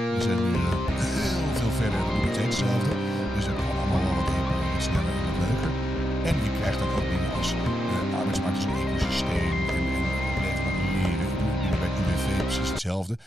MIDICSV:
0, 0, Header, 1, 5, 480
1, 0, Start_track
1, 0, Key_signature, -3, "minor"
1, 0, Tempo, 678733
1, 622, Time_signature, 4, 2, 24, 8
1, 9044, End_track
2, 0, Start_track
2, 0, Title_t, "Lead electric guitar"
2, 0, Program_c, 0, 29
2, 1362, Note_on_c, 0, 70, 89
2, 1474, Note_off_c, 0, 70, 0
2, 1474, Note_on_c, 0, 72, 78
2, 1605, Note_off_c, 0, 72, 0
2, 1605, Note_on_c, 0, 75, 93
2, 1734, Note_off_c, 0, 75, 0
2, 1734, Note_on_c, 0, 77, 76
2, 1834, Note_off_c, 0, 77, 0
2, 1855, Note_on_c, 0, 79, 75
2, 2071, Note_off_c, 0, 79, 0
2, 2094, Note_on_c, 0, 79, 83
2, 2543, Note_off_c, 0, 79, 0
2, 2794, Note_on_c, 0, 75, 90
2, 2904, Note_off_c, 0, 75, 0
2, 2917, Note_on_c, 0, 72, 77
2, 3025, Note_off_c, 0, 72, 0
2, 3033, Note_on_c, 0, 75, 90
2, 3143, Note_off_c, 0, 75, 0
2, 3154, Note_on_c, 0, 75, 90
2, 3264, Note_off_c, 0, 75, 0
2, 3272, Note_on_c, 0, 72, 73
2, 3387, Note_off_c, 0, 72, 0
2, 3387, Note_on_c, 0, 75, 91
2, 3498, Note_off_c, 0, 75, 0
2, 3506, Note_on_c, 0, 75, 109
2, 3736, Note_off_c, 0, 75, 0
2, 4692, Note_on_c, 0, 75, 95
2, 4819, Note_off_c, 0, 75, 0
2, 4819, Note_on_c, 0, 72, 87
2, 4947, Note_off_c, 0, 72, 0
2, 4947, Note_on_c, 0, 75, 89
2, 5056, Note_off_c, 0, 75, 0
2, 5064, Note_on_c, 0, 75, 100
2, 5195, Note_off_c, 0, 75, 0
2, 5195, Note_on_c, 0, 72, 85
2, 5296, Note_off_c, 0, 72, 0
2, 5298, Note_on_c, 0, 75, 78
2, 5421, Note_off_c, 0, 75, 0
2, 5421, Note_on_c, 0, 72, 106
2, 5653, Note_off_c, 0, 72, 0
2, 6143, Note_on_c, 0, 72, 92
2, 6272, Note_off_c, 0, 72, 0
2, 6272, Note_on_c, 0, 75, 83
2, 6382, Note_off_c, 0, 75, 0
2, 6398, Note_on_c, 0, 77, 76
2, 6491, Note_off_c, 0, 77, 0
2, 6491, Note_on_c, 0, 79, 81
2, 6611, Note_off_c, 0, 79, 0
2, 6617, Note_on_c, 0, 82, 81
2, 6730, Note_off_c, 0, 82, 0
2, 6730, Note_on_c, 0, 84, 88
2, 6844, Note_off_c, 0, 84, 0
2, 6853, Note_on_c, 0, 84, 106
2, 8268, Note_off_c, 0, 84, 0
2, 8544, Note_on_c, 0, 79, 97
2, 8775, Note_off_c, 0, 79, 0
2, 8788, Note_on_c, 0, 77, 103
2, 9044, Note_off_c, 0, 77, 0
2, 9044, End_track
3, 0, Start_track
3, 0, Title_t, "Overdriven electric guitar"
3, 0, Program_c, 1, 29
3, 0, Note_on_c, 1, 58, 91
3, 377, Note_off_c, 1, 58, 0
3, 379, Note_on_c, 1, 48, 93
3, 607, Note_off_c, 1, 48, 0
3, 615, Note_on_c, 1, 48, 92
3, 624, Note_on_c, 1, 55, 89
3, 626, Note_on_c, 1, 60, 91
3, 630, Note_on_c, 1, 63, 101
3, 1340, Note_off_c, 1, 63, 0
3, 1343, Note_off_c, 1, 60, 0
3, 1343, Note_on_c, 1, 63, 78
3, 1346, Note_on_c, 1, 60, 68
3, 1349, Note_off_c, 1, 55, 0
3, 1352, Note_on_c, 1, 55, 66
3, 1353, Note_off_c, 1, 48, 0
3, 1356, Note_on_c, 1, 48, 59
3, 2528, Note_off_c, 1, 48, 0
3, 2531, Note_on_c, 1, 48, 99
3, 2536, Note_off_c, 1, 55, 0
3, 2538, Note_off_c, 1, 60, 0
3, 2538, Note_on_c, 1, 55, 98
3, 2541, Note_on_c, 1, 60, 95
3, 2542, Note_off_c, 1, 63, 0
3, 2545, Note_on_c, 1, 63, 95
3, 3259, Note_off_c, 1, 63, 0
3, 3262, Note_on_c, 1, 63, 77
3, 3263, Note_off_c, 1, 60, 0
3, 3266, Note_on_c, 1, 60, 66
3, 3272, Note_off_c, 1, 55, 0
3, 3274, Note_on_c, 1, 55, 65
3, 3276, Note_off_c, 1, 48, 0
3, 3279, Note_on_c, 1, 48, 53
3, 4454, Note_off_c, 1, 48, 0
3, 4456, Note_on_c, 1, 48, 86
3, 4462, Note_off_c, 1, 55, 0
3, 4463, Note_off_c, 1, 60, 0
3, 4465, Note_on_c, 1, 55, 84
3, 4466, Note_on_c, 1, 60, 98
3, 4471, Note_off_c, 1, 63, 0
3, 4474, Note_on_c, 1, 63, 103
3, 5177, Note_off_c, 1, 63, 0
3, 5180, Note_on_c, 1, 63, 82
3, 5187, Note_off_c, 1, 60, 0
3, 5189, Note_off_c, 1, 55, 0
3, 5190, Note_on_c, 1, 60, 74
3, 5192, Note_on_c, 1, 55, 66
3, 5195, Note_off_c, 1, 48, 0
3, 5198, Note_on_c, 1, 48, 57
3, 6377, Note_off_c, 1, 48, 0
3, 6380, Note_on_c, 1, 48, 97
3, 6385, Note_off_c, 1, 55, 0
3, 6386, Note_off_c, 1, 60, 0
3, 6388, Note_on_c, 1, 55, 93
3, 6389, Note_on_c, 1, 60, 96
3, 6394, Note_off_c, 1, 63, 0
3, 6397, Note_on_c, 1, 63, 100
3, 7090, Note_off_c, 1, 63, 0
3, 7093, Note_on_c, 1, 63, 79
3, 7101, Note_off_c, 1, 60, 0
3, 7104, Note_off_c, 1, 55, 0
3, 7104, Note_on_c, 1, 60, 63
3, 7107, Note_on_c, 1, 55, 61
3, 7112, Note_off_c, 1, 48, 0
3, 7115, Note_on_c, 1, 48, 59
3, 8293, Note_off_c, 1, 48, 0
3, 8295, Note_on_c, 1, 48, 93
3, 8300, Note_off_c, 1, 55, 0
3, 8303, Note_on_c, 1, 55, 98
3, 8304, Note_off_c, 1, 60, 0
3, 8306, Note_off_c, 1, 63, 0
3, 8306, Note_on_c, 1, 60, 104
3, 8309, Note_on_c, 1, 63, 107
3, 9012, Note_off_c, 1, 63, 0
3, 9015, Note_on_c, 1, 63, 72
3, 9016, Note_off_c, 1, 60, 0
3, 9019, Note_on_c, 1, 60, 70
3, 9022, Note_off_c, 1, 55, 0
3, 9027, Note_off_c, 1, 48, 0
3, 9044, Note_off_c, 1, 60, 0
3, 9044, Note_off_c, 1, 63, 0
3, 9044, End_track
4, 0, Start_track
4, 0, Title_t, "Fingered electric bass"
4, 0, Program_c, 2, 33
4, 0, Note_on_c, 2, 46, 91
4, 363, Note_off_c, 2, 46, 0
4, 399, Note_on_c, 2, 36, 90
4, 614, Note_off_c, 2, 36, 0
4, 620, Note_on_c, 2, 36, 94
4, 848, Note_off_c, 2, 36, 0
4, 863, Note_on_c, 2, 36, 81
4, 1090, Note_off_c, 2, 36, 0
4, 1114, Note_on_c, 2, 36, 84
4, 1336, Note_off_c, 2, 36, 0
4, 1349, Note_on_c, 2, 34, 85
4, 1573, Note_off_c, 2, 34, 0
4, 1583, Note_on_c, 2, 46, 93
4, 1809, Note_off_c, 2, 46, 0
4, 1824, Note_on_c, 2, 43, 80
4, 2050, Note_off_c, 2, 43, 0
4, 2060, Note_on_c, 2, 43, 83
4, 2288, Note_off_c, 2, 43, 0
4, 2304, Note_on_c, 2, 36, 78
4, 2530, Note_off_c, 2, 36, 0
4, 2541, Note_on_c, 2, 36, 93
4, 2768, Note_off_c, 2, 36, 0
4, 2780, Note_on_c, 2, 36, 84
4, 3008, Note_off_c, 2, 36, 0
4, 3018, Note_on_c, 2, 36, 83
4, 3474, Note_off_c, 2, 36, 0
4, 3498, Note_on_c, 2, 36, 93
4, 3727, Note_off_c, 2, 36, 0
4, 3750, Note_on_c, 2, 31, 84
4, 3973, Note_off_c, 2, 31, 0
4, 3987, Note_on_c, 2, 36, 83
4, 4211, Note_off_c, 2, 36, 0
4, 4227, Note_on_c, 2, 36, 79
4, 4451, Note_off_c, 2, 36, 0
4, 4458, Note_on_c, 2, 36, 100
4, 4686, Note_off_c, 2, 36, 0
4, 4700, Note_on_c, 2, 36, 82
4, 4927, Note_off_c, 2, 36, 0
4, 4951, Note_on_c, 2, 36, 89
4, 5173, Note_off_c, 2, 36, 0
4, 5188, Note_on_c, 2, 34, 81
4, 5412, Note_off_c, 2, 34, 0
4, 5422, Note_on_c, 2, 46, 98
4, 5648, Note_off_c, 2, 46, 0
4, 5668, Note_on_c, 2, 43, 81
4, 5891, Note_off_c, 2, 43, 0
4, 5906, Note_on_c, 2, 43, 81
4, 6131, Note_off_c, 2, 43, 0
4, 6143, Note_on_c, 2, 36, 76
4, 6369, Note_off_c, 2, 36, 0
4, 6374, Note_on_c, 2, 36, 102
4, 6604, Note_off_c, 2, 36, 0
4, 6611, Note_on_c, 2, 36, 83
4, 6843, Note_off_c, 2, 36, 0
4, 6862, Note_on_c, 2, 36, 78
4, 7316, Note_off_c, 2, 36, 0
4, 7334, Note_on_c, 2, 36, 94
4, 7564, Note_off_c, 2, 36, 0
4, 7585, Note_on_c, 2, 31, 76
4, 7810, Note_off_c, 2, 31, 0
4, 7820, Note_on_c, 2, 36, 81
4, 8048, Note_off_c, 2, 36, 0
4, 8056, Note_on_c, 2, 36, 77
4, 8286, Note_off_c, 2, 36, 0
4, 8291, Note_on_c, 2, 36, 98
4, 8523, Note_off_c, 2, 36, 0
4, 8532, Note_on_c, 2, 36, 84
4, 8764, Note_off_c, 2, 36, 0
4, 8779, Note_on_c, 2, 36, 78
4, 9007, Note_off_c, 2, 36, 0
4, 9017, Note_on_c, 2, 34, 84
4, 9044, Note_off_c, 2, 34, 0
4, 9044, End_track
5, 0, Start_track
5, 0, Title_t, "Cajon"
5, 148, Note_on_c, 9, 38, 77
5, 219, Note_off_c, 9, 38, 0
5, 268, Note_on_c, 9, 38, 77
5, 338, Note_off_c, 9, 38, 0
5, 386, Note_on_c, 9, 38, 97
5, 457, Note_off_c, 9, 38, 0
5, 511, Note_on_c, 9, 38, 88
5, 581, Note_off_c, 9, 38, 0
5, 623, Note_on_c, 9, 36, 96
5, 693, Note_off_c, 9, 36, 0
5, 862, Note_on_c, 9, 36, 68
5, 933, Note_off_c, 9, 36, 0
5, 1104, Note_on_c, 9, 38, 102
5, 1175, Note_off_c, 9, 38, 0
5, 1581, Note_on_c, 9, 36, 110
5, 1652, Note_off_c, 9, 36, 0
5, 2061, Note_on_c, 9, 38, 98
5, 2132, Note_off_c, 9, 38, 0
5, 2539, Note_on_c, 9, 36, 91
5, 2610, Note_off_c, 9, 36, 0
5, 2780, Note_on_c, 9, 36, 78
5, 2851, Note_off_c, 9, 36, 0
5, 3024, Note_on_c, 9, 38, 104
5, 3094, Note_off_c, 9, 38, 0
5, 3500, Note_on_c, 9, 36, 105
5, 3571, Note_off_c, 9, 36, 0
5, 3983, Note_on_c, 9, 38, 101
5, 4054, Note_off_c, 9, 38, 0
5, 4459, Note_on_c, 9, 36, 97
5, 4530, Note_off_c, 9, 36, 0
5, 4699, Note_on_c, 9, 36, 75
5, 4769, Note_off_c, 9, 36, 0
5, 4933, Note_on_c, 9, 38, 103
5, 5004, Note_off_c, 9, 38, 0
5, 5418, Note_on_c, 9, 36, 108
5, 5489, Note_off_c, 9, 36, 0
5, 5894, Note_on_c, 9, 38, 99
5, 5965, Note_off_c, 9, 38, 0
5, 6376, Note_on_c, 9, 36, 105
5, 6447, Note_off_c, 9, 36, 0
5, 6614, Note_on_c, 9, 36, 77
5, 6685, Note_off_c, 9, 36, 0
5, 6853, Note_on_c, 9, 38, 110
5, 6924, Note_off_c, 9, 38, 0
5, 7333, Note_on_c, 9, 36, 95
5, 7404, Note_off_c, 9, 36, 0
5, 7578, Note_on_c, 9, 38, 30
5, 7649, Note_off_c, 9, 38, 0
5, 7814, Note_on_c, 9, 38, 100
5, 7885, Note_off_c, 9, 38, 0
5, 8294, Note_on_c, 9, 36, 101
5, 8364, Note_off_c, 9, 36, 0
5, 8533, Note_on_c, 9, 36, 79
5, 8604, Note_off_c, 9, 36, 0
5, 8769, Note_on_c, 9, 38, 119
5, 8839, Note_off_c, 9, 38, 0
5, 9044, End_track
0, 0, End_of_file